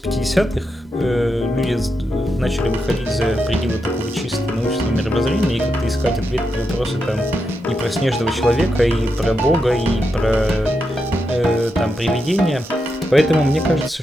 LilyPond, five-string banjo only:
\new Staff \with { instrumentName = "Five-string banjo" } { \time 4/4 \key f \minor \tempo 4 = 190 r1 | r1 | r4 c''8 ees''8 f''8 ees''4 des''8~ | des''8 r2. r8 |
r4 c''8 ees''4. f''4 | f''8 des''4. c''8 dis''4 r8 | r4 f''8 aes''8 ais''8 aes''4 fis''8 | r4 f''8 a''8 bes''8 aes''4 ges''8 |
r4 c''8 ees''4 g''4 ees''8 | <ees'' f'' aes''>8 r8 <ees'' f'' aes''>8 r8 <ees'' f'' aes''>8 r8 <ees'' f'' aes''>8 r8 | ees''4 r8 g''8 g''4 f''8 ees''8 | }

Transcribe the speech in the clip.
50-х э, люди начали выходить за пределы такого чисто научного мировоззрения и как-то искать ответы на вопросы там и про снежного человека, и про Бога, и про э, там привидения. Поэтому мне кажется,